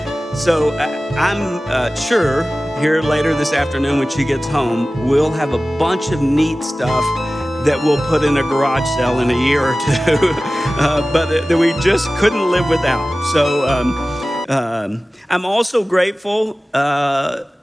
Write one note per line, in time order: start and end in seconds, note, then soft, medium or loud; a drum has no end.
0.04 0.56 F3 medium
0.04 0.22 A3 medium
0.04 0.23 D4 medium
0.04 0.23 F4 medium
0.04 0.56 A4 medium
0.04 0.62 D5 medium
0.04 darbuka tek medium
0.32 0.79 A1 medium
0.32 darbuka dum medium
0.58 0.82 F3 medium
0.58 0.76 A3 soft
0.58 0.76 D4 medium
0.58 0.77 F4 medium
0.58 1.08 A4 medium
0.58 1.11 E5 loud
0.58 darbuka tek medium
0.83 1.37 F3 medium
0.83 1.01 A3 medium
0.83 1.02 D4 medium
0.83 1.02 F4 medium
0.83 darbuka tek medium
1.10 1.44 A1 medium
1.10 1.31 A4 medium
1.10 1.34 E5 loud
1.10 darbuka dum medium
1.33 1.41 C5 medium
1.33 1.42 E5 medium
1.39 1.94 F3 medium
1.39 1.57 A3 medium
1.39 1.58 D4 medium
1.39 1.58 F4 medium
1.39 1.66 B4 medium
1.39 1.69 D5 medium
1.66 2.00 A1 medium
1.66 1.98 A4 medium
1.66 1.98 E5 medium
1.66 darbuka tek medium
1.82 darbuka tek soft
1.95 2.49 F3 medium
1.95 2.14 A3 medium
1.95 2.14 D4 medium
1.95 2.14 F4 medium
1.95 2.23 D5 medium
1.95 2.24 F5 loud
1.95 darbuka tek medium
2.22 2.70 A1 medium
2.22 2.83 A4 medium
2.22 2.83 E5 loud
2.22 darbuka dum medium
2.50 2.75 F3 medium
2.50 2.68 A3 medium
2.50 2.69 D4 medium
2.50 2.69 F4 medium
2.50 darbuka tek medium
2.76 3.08 F3 medium
2.76 2.93 A3 medium
2.76 2.94 D4 medium
2.76 2.94 F4 medium
2.76 darbuka tek medium
3.02 3.36 A1 loud
3.02 3.55 A4 medium
3.02 3.59 D5 loud
3.02 darbuka dum medium
3.31 3.87 E3 medium
3.31 3.50 A3 medium
3.31 3.50 C4 medium
3.31 3.50 E4 medium
3.31 darbuka tek medium
3.58 3.92 E2 medium
3.58 3.90 A4 medium
3.58 3.90 C5 loud
3.58 darbuka tek medium
3.74 darbuka tek soft
3.88 4.41 E3 medium
3.88 4.06 A3 medium
3.88 4.07 C4 medium
3.88 4.07 E4 medium
3.88 4.16 B4 medium
3.88 4.15 D5 medium
3.88 darbuka tek medium
4.13 4.63 A1 medium
4.13 4.70 E4 medium
4.13 4.69 B4 medium
4.13 darbuka dum medium
4.42 4.67 E3 medium
4.42 4.60 A3 medium
4.42 4.61 C4 medium
4.42 4.61 E4 medium
4.42 darbuka tek medium
4.68 5.23 E3 medium
4.68 4.86 A3 medium
4.68 4.86 C4 medium
4.68 4.86 E4 medium
4.68 4.95 A4 medium
4.68 4.93 C5 medium
4.68 darbuka tek medium
4.93 5.29 A1 medium
4.93 6.57 E4 medium
4.93 6.56 A4 loud
4.93 darbuka dum medium
5.11 darbuka tek soft
5.24 5.78 E3 medium
5.24 5.42 A3 medium
5.24 5.42 C4 medium
5.24 5.42 E4 medium
5.24 darbuka tek medium
5.51 5.85 E2 medium
5.51 darbuka tek medium
5.79 6.34 E3 medium
5.79 5.98 A3 medium
5.79 5.98 C4 medium
5.79 5.98 E4 medium
5.79 darbuka tek medium
5.96 darbuka tek soft
6.07 6.54 A1 medium
6.07 darbuka dum loud
6.23 darbuka tek soft
6.35 6.57 E3 medium
6.35 6.52 A3 medium
6.35 6.52 C4 medium
6.35 6.53 E4 medium
6.35 darbuka tek medium
6.59 6.90 E3 medium
6.59 6.77 A3 medium
6.59 6.77 C4 medium
6.59 6.77 E4 medium
6.59 darbuka tek medium
6.73 darbuka tek soft
6.84 7.41 A1 medium
6.84 7.14 A4 loud
6.84 7.18 C6 loud
6.84 darbuka dum medium
7.15 7.69 E3 medium
7.15 7.33 A3 medium
7.15 7.33 C4 medium
7.15 7.33 E4 medium
7.15 7.73 C5 medium
7.15 7.73 E6 medium
7.15 darbuka tek medium
7.40 7.74 E2 loud
7.40 darbuka tek medium
7.70 8.24 E3 medium
7.70 7.88 A3 medium
7.70 7.89 C4 medium
7.70 7.89 E4 medium
7.70 7.98 D5 medium
7.70 8.00 F6 loud
7.70 darbuka tek medium
7.97 8.44 A1 loud
7.97 8.25 C5 loud
7.97 8.27 E6 loud
7.97 darbuka dum medium
8.25 8.48 E3 medium
8.25 8.42 A3 medium
8.25 8.42 C4 medium
8.25 8.43 E4 medium
8.25 8.50 B4 medium
8.25 8.53 D6 loud
8.25 darbuka tek medium
8.49 9.04 E3 medium
8.49 8.67 A3 medium
8.49 8.67 C4 medium
8.49 8.68 E4 medium
8.49 8.76 A4 medium
8.49 8.76 C6 loud
8.49 darbuka tek medium
8.76 9.31 A1 medium
8.76 9.04 E4 loud
8.76 9.08 B5 loud
8.76 darbuka dum loud
8.91 darbuka tek soft
9.05 9.59 E3 medium
9.05 9.23 A3 medium
9.05 9.23 C4 medium
9.05 9.23 E4 medium
9.05 9.32 F4 medium
9.05 9.35 A5 medium
9.05 darbuka tek medium
9.31 9.65 E2 loud
9.31 9.62 A4 medium
9.31 9.62 C6 loud
9.31 darbuka tek medium
9.60 10.14 E3 medium
9.60 9.78 A3 medium
9.60 9.79 C4 medium
9.60 9.79 E4 medium
9.60 9.86 G#4 medium
9.60 darbuka tek medium
9.65 9.90 B5 loud
9.87 10.34 A1 loud
9.87 10.16 E4 loud
9.87 10.18 A5 loud
9.87 darbuka dum medium
10.15 10.39 E3 medium
10.15 10.32 A3 medium
10.15 10.33 C4 medium
10.15 10.33 E4 medium
10.15 10.41 G#4 medium
10.15 10.43 B5 loud
10.15 darbuka tek medium
10.29 darbuka tek soft
10.40 10.71 E3 medium
10.40 10.57 A3 medium
10.40 10.58 C4 medium
10.40 10.58 E4 medium
10.40 10.66 A4 medium
10.40 10.68 C6 loud
10.40 darbuka tek medium
10.65 11.21 B1 medium
10.65 10.96 B4 medium
10.65 10.99 D6 loud
10.65 darbuka dum loud
10.81 darbuka tek soft
10.94 11.50 F3 medium
10.94 11.13 B3 medium
10.94 11.13 D4 medium
10.94 11.14 F4 medium
10.94 11.50 D5 medium
10.94 11.53 F6 medium
10.94 darbuka tek medium
11.21 11.55 F2 loud
11.21 darbuka tek medium
11.51 12.04 F3 medium
11.51 11.69 B3 medium
11.51 11.70 D4 medium
11.51 11.70 F4 medium
11.51 11.76 D5 medium
11.51 11.80 F6 loud
11.51 darbuka tek medium
11.76 12.25 B1 loud
11.76 12.04 B4 loud
11.76 12.07 E6 loud
11.76 darbuka dum medium
11.92 darbuka tek soft
12.05 12.29 F3 medium
12.05 12.23 B3 medium
12.05 12.23 D4 medium
12.05 12.23 F4 medium
12.05 12.31 B4 medium
12.05 12.34 D6 loud
12.05 darbuka tek medium
12.30 12.85 F3 medium
12.30 12.48 B3 medium
12.30 12.48 D4 medium
12.30 12.48 F4 medium
12.30 12.56 A4 medium
12.30 12.59 C6 loud
12.30 darbuka tek medium
12.55 13.12 B1 medium
12.55 12.86 F4 loud
12.55 12.89 B5 loud
12.55 darbuka dum medium
12.86 13.40 F3 medium
12.86 13.04 B3 medium
12.86 13.04 D4 medium
12.86 13.04 F4 medium
12.86 13.12 A4 medium
12.86 13.14 C6 medium
12.86 darbuka tek medium
13.11 13.45 F2 loud
13.11 13.43 B4 medium
13.11 13.42 D6 loud
13.11 darbuka tek medium
13.41 13.96 F3 medium
13.41 13.59 B3 medium
13.41 13.60 D4 medium
13.41 13.60 F4 medium
13.41 13.67 C5 medium
13.41 13.70 E6 loud
13.41 darbuka tek medium
13.55 darbuka tek soft
13.67 14.15 B1 medium
13.67 14.22 B4 medium
13.67 14.24 D6 loud
13.67 darbuka dum medium
13.83 darbuka tek soft
13.96 14.20 F3 medium
13.96 14.14 B3 medium
13.96 14.14 D4 medium
13.96 14.14 F4 medium
13.96 darbuka tek medium
14.09 darbuka dum medium
14.21 14.45 F3 medium
14.21 14.38 B3 medium
14.21 14.39 D4 medium
14.21 14.39 F4 medium
14.21 14.45 G#4 medium
14.21 14.45 B5 loud
14.21 darbuka tek medium
14.34 darbuka tek medium